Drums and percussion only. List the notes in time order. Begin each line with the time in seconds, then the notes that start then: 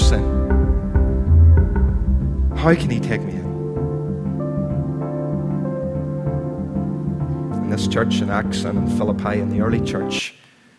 0.01 kick, shaker
0.33 high conga, shaker
0.50 cross-stick, high conga, shaker
0.63 kick, shaker
0.83 high conga
0.94 kick, cross-stick, open hi-hat, high conga, shaker
1.12 shaker
1.26 low conga, shaker
1.57 kick, cross-stick, high conga, shaker
1.75 cross-stick, high conga, shaker
1.88 kick, shaker
2.07 high conga
2.20 open hi-hat, low conga, shaker
2.38 shaker
2.83 high conga
3.01 high conga
3.33 high conga
3.45 high conga
3.77 low conga
4.08 high conga
4.25 high conga
4.57 high conga
4.71 low conga
5.33 high conga
5.51 high conga
5.83 high conga
5.95 high conga
6.27 low conga
6.58 high conga
6.75 high conga
7.07 high conga
7.21 low conga
7.83 high conga
8.01 high conga
8.33 high conga
8.45 high conga
8.77 low conga
9.08 high conga
9.25 high conga
9.57 high conga
9.71 low conga